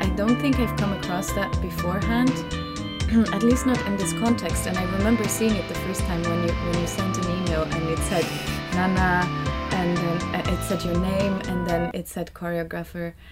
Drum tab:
CC |------|------|------|------|
HH |xxxxxx|xxxxxx|xxxxxx|xxxxxx|
SD |---o--|---o--|---o--|---o--|
BD |o-o---|o-o---|o-o---|o-o---|

CC |------|------|------|x-----|
HH |xxxxxx|xxxxxx|xxxxxx|xxxxxx|
SD |---o--|---o--|---o--|---o--|
BD |o-o---|o-o---|o-o---|o-o---|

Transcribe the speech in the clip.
I don't think I've come across that beforehand, at least not in this context. And I remember seeing it the first time when you when you sent an email and it said Nana, and then uh, it said your name, and then it said choreographer